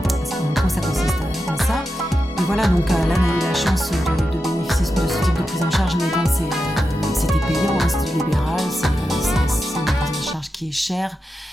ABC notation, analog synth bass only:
X:1
M:4/4
L:1/16
Q:1/4=116
K:C#phr
V:1 name="Analog synth bass" clef=bass
C,, z3 G,,,3 G,,, C,, B,,, z6 | z3 G,,, G,,,3 G,,, z B,,, z C,, z2 C,, C,, | C,, z3 G,,,3 G,,, C,, B,,, z6 | z3 G,,, G,,,3 G,,, z B,,, B,,, C,,2 C,, z2 |
B,,, z3 F,,,3 F,,, B,,, A,,, z6 |]